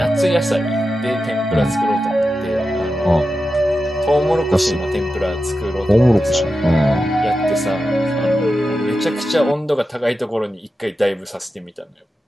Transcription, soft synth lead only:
Already playing: D#5
0.17 C#5
0.65 E5
1.13 E5
1.62 G#5
2.10 C#5
2.58 E5
2.83 D5
5.98 C#5
6.46 D#5
6.70 E5
6.94 F#5
7.43 D#5
7.91 C#5
8.39 G#4

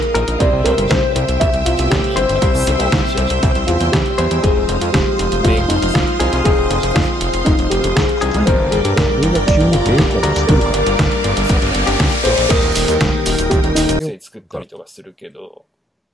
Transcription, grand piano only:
Already playing: A#4
0.39 D5
0.64 A#4
0.89 C5
1.40 E5
1.65 F4
1.90 G4
2.15 C5
3.67 F4
3.92 G4
4.42 G#4
4.93 G4
5.43 F4
5.68 D#4
5.93 F4
6.44 G#4
6.94 F4
7.45 D#4
7.70 G4
7.95 G#4
8.46 C5
8.71 G#4
8.96 A#4
9.46 D5
9.72 F4
9.97 G4
10.47 A#4
12.24 C5
12.49 A#4
13.50 G4
13.75 D#4

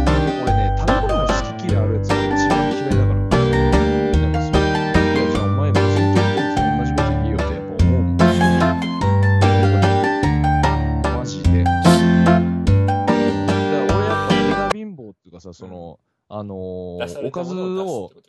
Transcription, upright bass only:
Already playing: C2
0.47 G1
1.69 G1
2.91 G1
3.31 C2
3.72 D2
4.13 D#2
4.53 D#2
4.94 F2
5.34 G2
6.57 D2
7.79 F2
9.01 G2
10.23 D2
11.45 F2
12.67 G2
13.90 G1

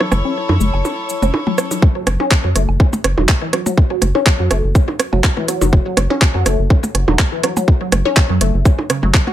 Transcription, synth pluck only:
0.01 F#3
0.25 C#4
0.49 F#3
0.60 A3
1.22 C#4
1.47 F#3
1.58 C#4
1.71 F#3
1.96 F#3
2.20 C#4
2.44 F#3
2.56 A3
3.18 F#3
3.42 E3
3.53 F#3
3.66 F#3
3.91 F#3
4.15 C#4
4.40 F#3
4.51 A3
5.13 F#3
5.37 E3
5.48 F#3
5.62 F#3
5.86 F#3
6.10 C#4
6.35 F#3
6.46 A3
7.08 F#3
7.32 E3
7.43 F#3
7.57 F#3
7.81 F#3
8.05 C#4
8.30 F#3
8.41 A3
8.90 C#3
9.03 F#3
9.27 F#4

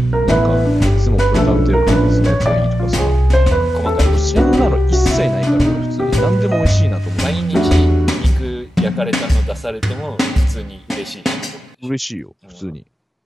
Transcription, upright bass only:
Already playing: B1
0.28 A1
0.80 G1
1.34 B1
1.87 A1
2.40 A#1
2.93 C2
3.46 E2
4.00 D2
4.53 C2
5.06 C3
5.59 B2
6.13 A2
6.65 G2
7.18 F2
7.71 E2

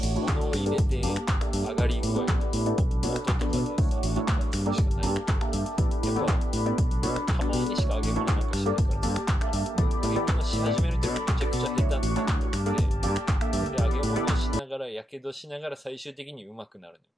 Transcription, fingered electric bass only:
0.03 A1
0.16 muted fingered electric bass stroke
0.28 D2
0.53 G2
0.78 G1
1.03 G2
1.16 muted fingered electric bass stroke
1.28 G1
1.53 G2
1.78 A1
2.03 A2
2.16 muted fingered electric bass stroke
2.28 A1
2.53 A2
2.78 B1
3.03 B2
3.16 muted fingered electric bass stroke
3.28 B1
3.53 B2
3.78 D2
4.03 A1
4.16 muted fingered electric bass stroke
4.28 D2
4.53 G2
4.78 G1
5.03 G2
5.16 muted fingered electric bass stroke
5.28 G1
5.53 G2
5.78 A1
6.03 A2
6.16 muted fingered electric bass stroke
6.28 A1
6.53 A2
6.78 B1
7.03 B2
7.16 muted fingered electric bass stroke
7.28 B1
7.53 B2
7.78 D2
8.03 A1
8.16 muted fingered electric bass stroke
8.28 D2
8.53 G2
8.78 G1
9.03 G2
9.16 muted fingered electric bass stroke
9.28 G1
9.53 G2
9.78 A1
10.03 A2
10.16 muted fingered electric bass stroke
10.28 A1
10.53 A2
10.78 B1
11.03 B2
11.16 muted fingered electric bass stroke
11.28 B1
11.53 B2
11.78 D2
12.03 A1
12.16 muted fingered electric bass stroke
12.28 D2
12.53 G2
12.78 G1
13.03 G2
13.16 muted fingered electric bass stroke
13.28 G1
13.53 G2
13.78 A1
14.03 A2
14.16 muted fingered electric bass stroke
14.28 A1
14.53 A2

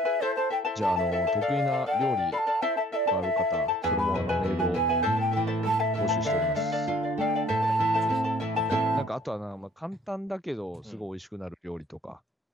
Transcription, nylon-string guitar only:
3.84 E2
4.16 B2
4.46 E3
4.76 B2
5.06 A2
5.37 E3
5.67 A3
5.97 E3
6.26 D3
6.56 A3
6.88 F4
7.18 A3
7.49 A2
7.80 E3
8.10 C4
8.42 E3
8.70 A2 E3 C4 E4 A4 E5

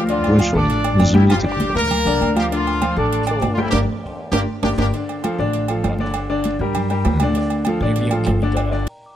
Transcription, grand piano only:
0.09 D3 D4 D5
0.39 F3 F4 F5
0.55 A3 A4 A5
0.84 D4 D5 D6
1.14 G3 G4 G5
1.44 D4 D5 D6
1.75 A#3 A#4 A#5
2.06 D3 D4 D5
2.35 F3 F4 F5
2.51 D3 D4 D5
2.82 F3 F4 F5
2.97 A3 A4 A5
3.27 D4 D5 D6
3.58 G3 G4 G5
3.72 D4 G4 A#4
4.33 D4 G4 A#4
4.64 D4 G4 A#4
4.79 D4 G4 A#4
4.94 D3 D4 D5
5.24 F3 F4 A4
5.39 D3 D4 D5
5.69 F3 F4 A4
6.00 D3 D4 D5
6.29 D3 D4 D5
6.61 G3 G4 A#4
6.91 G3 G4 A#4
7.22 D3 D4 D5
7.37 D3 D4 D5
7.67 F3 F4 A4
7.82 D3 D4 D5
8.12 F3 F4 A4
8.43 D3 D4 D5
8.72 D3 D4 D5

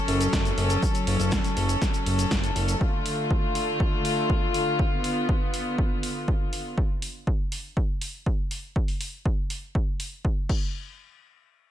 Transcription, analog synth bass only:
0.08 F#1
0.33 F#1
0.58 F#1
1.07 F#1
1.20 F#1
1.57 F#1
2.06 F#1
2.31 F#1
2.56 F#1

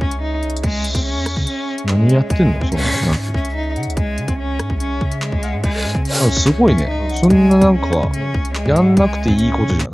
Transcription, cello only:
0.01 C#4
0.22 D#4
0.64 G#3
0.95 C4
1.05 C#4
1.47 C#4
1.88 G#3
2.30 G#3
2.62 C4
2.72 C#4
3.34 C#4
3.55 D#4
3.97 G#3
4.28 C4
4.39 C#4
4.81 C#4
5.22 G#3
5.64 G#3
5.95 C4
6.05 C#4
6.68 C#4
6.89 D#4
7.30 G#3
7.62 C4
7.72 C#4
8.13 C#4
8.55 G#3
8.97 G#3
9.28 C4
9.38 C#4

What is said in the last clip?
す何やってんの？その、なんていうか。あすごいね、うんそんななんか、うん。やんなくていいことじゃん。